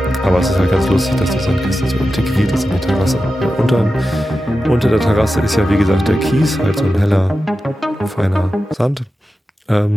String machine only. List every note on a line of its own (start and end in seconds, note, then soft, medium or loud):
0.00 4.12 C3 medium
0.00 4.12 C4 medium
0.00 5.25 A#4 medium
0.00 7.92 D#5 medium
4.12 6.95 D#3 medium
4.45 8.01 C#4 medium
4.84 6.94 G4 medium
6.95 8.74 G#3 medium
7.33 8.74 D#4 medium
7.57 8.74 B4 medium
7.70 8.74 A#4 medium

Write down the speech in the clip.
aber es ist halt ganz lustig, dass die Sandkiste so integriert ist in die Terrasse. Weil unter, unter der Terrasse ist ja, wie gesagt, der Kies, halt so ein heller, feiner Sand.